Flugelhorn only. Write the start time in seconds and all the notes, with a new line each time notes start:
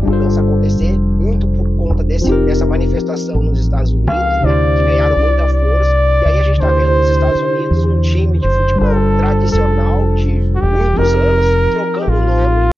4.09 F5
4.45 D5
5.53 D5
6.55 D5
6.60 C5
8.42 C5
8.79 A4
9.52 A4
10.55 F#4
10.61 G4
10.98 A#4
12.01 G4
12.09 F4